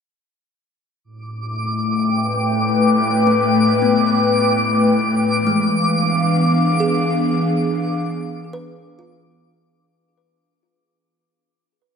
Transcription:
1.04 analog synth pad A2, synth texture D6
1.44 analog synth pad A3
1.93 analog synth pad G5
2.13 analog synth pad B4
3.27 kalimba A3
3.82 kalimba B3
5.38 analog synth pad E3
5.47 kalimba G#3
5.70 analog synth pad F5
5.79 analog synth pad B3
5.92 analog synth pad D4
6.51 analog synth pad G#4
6.80 kalimba G#4
8.53 kalimba B4
8.99 kalimba F4

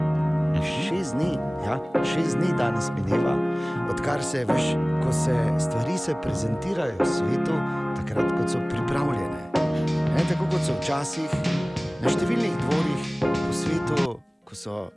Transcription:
Already playing: fingered electric bass D#2, upright piano C#3 F#3 A#3 D#4
1.23 fingered electric bass C#2
1.94 fingered electric bass C#2, upright piano C#3 F3 G#3 F4
3.11 upright piano C#3 F3 G#3 F4
3.75 fingered electric bass A#1
4.48 fingered electric bass D#2, upright piano C#3 F#3 A#3 D#4
6.28 fingered electric bass C#2
7.00 fingered electric bass C#2, upright piano C#3 F3 G#3 F4
8.16 upright piano C#3 F3 G#3 F4
8.81 fingered electric bass A#1
9.54 fingered electric bass D#2, upright piano C#3 F#3 A#3 D#4, kick, closed hi-hat
9.87 closed hi-hat
10.07 kick
10.18 snare, closed hi-hat
10.51 open hi-hat
10.69 kick
10.82 closed hi-hat
11.13 closed hi-hat
11.33 fingered electric bass C#2, kick
11.44 snare, closed hi-hat
11.76 kick, closed hi-hat
12.05 fingered electric bass C#2, upright piano C#3 F3 G#3 F4, kick, closed hi-hat
12.40 closed hi-hat
12.60 kick
12.71 snare, closed hi-hat
13.04 open hi-hat
13.21 upright piano C#3 F3 G#3 F4, kick
13.34 kick, closed hi-hat
13.66 kick, closed hi-hat
13.86 fingered electric bass A#1
13.97 snare, closed hi-hat

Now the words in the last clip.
Šest dni, ja, šest dni danes mineva, odkar se veš, ko se stvari se prezentirajo svetu, takrat, kot so pripravljene. Ne, tako kot so včasih na številnih dvorih po svetu, ko so